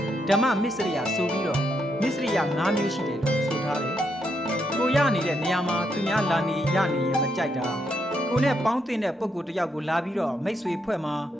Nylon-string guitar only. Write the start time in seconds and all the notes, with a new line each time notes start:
Already playing: A2
0.07 A3 C4 E4
0.31 A3 C4 E4
0.56 E2
0.79 A3 C4 E4
1.04 A2
1.29 A3 C4 E4
1.54 C3
1.77 G3 C4 E4
2.02 G3 C4 E4
2.26 G2
2.50 G3 C4 E4
2.75 C3
2.99 G3 C4 E4
3.23 A2
3.49 A3 C4 E4
3.72 A3 C4 E4
3.98 E2
4.21 A3 C4 E4
4.45 A2
4.69 A3 C4 E4
4.92 D3
5.17 D4 E4 F#4
5.41 D4 E4 F#4
5.66 A2
5.89 D4 E4 F#4
6.15 D3
6.40 D4 E4 F#4
6.64 F3
6.89 C4 F4 A4
7.12 C4 F4 A4
7.37 C3
7.62 C4 F4 A4
7.87 F3
8.11 C4 F4 A4
8.36 C3
8.59 C4 E4 G4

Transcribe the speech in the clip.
ဓမ္မမစ္စရိယဆိုပြီးတော့မစ္စရိယ၅မျိုးရှိတယ်လို့ဆိုထားတယ်။ကိုရနေတဲ့နေရာမှာသူများလာနေရနေရင်မကြိုက်တာကိုနဲ့ပေါင်းတင်တဲ့ပုံကိုတယောက်ကိုလာပြီးတော့မိတ်ဆွေဖွဲ့မှာ